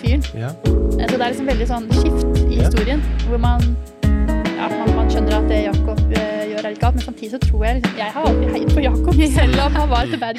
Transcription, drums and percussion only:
0.06 kick, shaker
0.21 closed hi-hat, shaker
0.48 shaker
0.66 kick, closed hi-hat, shaker
0.91 shaker
1.08 finger snap, snare, closed hi-hat, shaker
1.32 shaker
1.49 snare, closed hi-hat, shaker
1.77 shaker
1.91 kick, closed hi-hat, shaker
2.18 shaker
2.34 kick, closed hi-hat, shaker
2.58 kick, closed hi-hat, shaker
2.77 finger snap, snare, closed hi-hat, shaker
3.03 shaker
3.19 closed hi-hat
3.44 kick, shaker
3.59 kick, closed hi-hat, shaker
3.86 shaker
4.03 kick, closed hi-hat, shaker
4.29 shaker
4.45 finger snap, snare, closed hi-hat, shaker
4.70 shaker
4.87 kick, snare, closed hi-hat, shaker
5.15 shaker
5.31 closed hi-hat, shaker
5.56 shaker
5.72 kick, closed hi-hat, shaker
5.96 kick, closed hi-hat, shaker
6.15 finger snap, snare, closed hi-hat, shaker
6.41 shaker
6.58 closed hi-hat
6.82 kick, shaker
6.98 closed hi-hat, shaker
7.25 shaker
7.41 kick, closed hi-hat, shaker
7.67 shaker
7.84 finger snap, snare, closed hi-hat, shaker
8.09 shaker
8.25 snare, closed hi-hat, shaker
8.53 shaker
8.68 kick, closed hi-hat, shaker
8.95 shaker
9.10 kick, closed hi-hat, shaker
9.35 kick, closed hi-hat, shaker
9.53 finger snap, snare, closed hi-hat, shaker
9.79 shaker
9.95 closed hi-hat

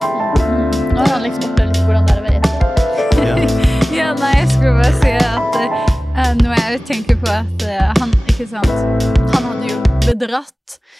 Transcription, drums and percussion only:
0.01 closed hi-hat
0.36 kick, closed hi-hat
0.73 closed hi-hat
1.06 cross-stick, snare, closed hi-hat
1.41 closed hi-hat
1.57 kick
1.74 closed hi-hat
2.08 kick, closed hi-hat
2.44 cross-stick, snare, closed hi-hat
2.61 kick
2.77 kick, snare, closed hi-hat
3.12 kick, closed hi-hat
3.48 closed hi-hat
3.64 kick
3.81 cross-stick, snare, closed hi-hat
4.17 open hi-hat
4.33 kick
4.50 closed hi-hat
4.84 closed hi-hat
5.02 kick
5.20 cross-stick, snare, closed hi-hat
5.53 closed hi-hat
5.88 kick, closed hi-hat
6.24 closed hi-hat
6.40 kick
6.57 cross-stick, snare, closed hi-hat
6.93 closed hi-hat
7.09 kick
7.26 closed hi-hat
7.60 closed hi-hat
7.96 cross-stick, snare, closed hi-hat
8.13 kick
8.29 kick, snare, closed hi-hat
8.64 kick, closed hi-hat
9.00 closed hi-hat
9.16 kick
9.33 cross-stick, snare, closed hi-hat
9.69 closed hi-hat
9.85 kick
10.02 closed hi-hat

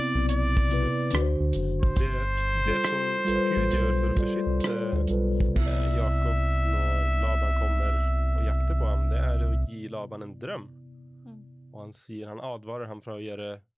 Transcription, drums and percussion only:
0.29 closed hi-hat
0.57 kick
0.71 closed hi-hat
1.11 closed hi-hat
1.15 cross-stick
1.53 closed hi-hat
1.83 kick
1.96 kick, closed hi-hat
2.37 closed hi-hat
2.84 cross-stick, closed hi-hat
3.27 closed hi-hat
3.71 closed hi-hat
4.17 kick, closed hi-hat
4.60 closed hi-hat
4.64 cross-stick
5.07 closed hi-hat
5.40 kick
5.56 kick, crash

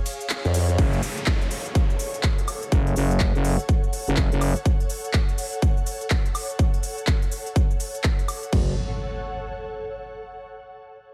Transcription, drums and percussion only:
0.06 open hi-hat, ride, cabasa
0.13 closed hi-hat
0.21 closed hi-hat, cabasa
0.30 clap, closed hi-hat, cabasa
0.45 cabasa
0.54 open hi-hat, ride, cabasa
0.69 closed hi-hat, cabasa
0.78 kick, cabasa
0.93 closed hi-hat, cabasa
1.03 open hi-hat, cabasa
1.17 closed hi-hat, cabasa
1.26 kick, clap, cabasa
1.41 closed hi-hat, cabasa
1.51 open hi-hat, cabasa
1.66 closed hi-hat, cabasa
1.75 kick, cabasa
1.90 cabasa
1.99 open hi-hat, cabasa
2.14 closed hi-hat, cabasa
2.23 kick, clap, cabasa
2.38 closed hi-hat, cabasa
2.48 open hi-hat, cabasa, high woodblock
2.63 closed hi-hat, cabasa
2.72 kick, cabasa
2.87 closed hi-hat, cabasa
2.96 open hi-hat, cabasa
3.11 closed hi-hat, cabasa
3.20 kick, clap, cabasa
3.35 closed hi-hat, cabasa
3.45 open hi-hat, cabasa
3.59 closed hi-hat, cabasa
3.69 kick, cabasa
3.84 cabasa
3.93 open hi-hat, cabasa
4.08 closed hi-hat, cabasa
4.17 kick, clap, cabasa
4.32 closed hi-hat, cabasa
4.41 open hi-hat, cabasa, high woodblock
4.56 closed hi-hat, cabasa
4.66 kick, cabasa
4.80 closed hi-hat, cabasa
4.90 open hi-hat, cabasa
5.04 closed hi-hat, cabasa
5.14 kick, clap, cabasa
5.29 closed hi-hat, cabasa
5.38 open hi-hat, cabasa
5.53 closed hi-hat, cabasa
5.62 kick, cabasa
5.77 cabasa
5.86 open hi-hat, cabasa
6.01 closed hi-hat, cabasa
6.10 kick, clap, cabasa
6.26 closed hi-hat, cabasa
6.35 open hi-hat, cabasa, high woodblock
6.50 closed hi-hat, cabasa
6.59 kick, cabasa
6.74 closed hi-hat, cabasa
6.83 open hi-hat, cabasa
6.98 closed hi-hat, cabasa
7.07 kick, clap, cabasa
7.22 closed hi-hat, cabasa
7.32 open hi-hat, cabasa
7.46 closed hi-hat, cabasa
7.56 kick, cabasa
7.71 cabasa
7.80 open hi-hat, cabasa
7.95 closed hi-hat, cabasa
8.04 kick, clap, cabasa
8.19 closed hi-hat, cabasa
8.28 open hi-hat, cabasa, high woodblock
8.43 closed hi-hat, cabasa
8.53 kick, crash

